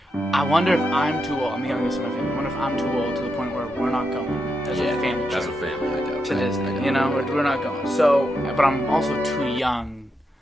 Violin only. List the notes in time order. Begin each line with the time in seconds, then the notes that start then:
0.13 G5
1.67 C5
2.19 D5
3.75 E5
4.26 D5
5.32 C5
6.32 B4
8.35 D5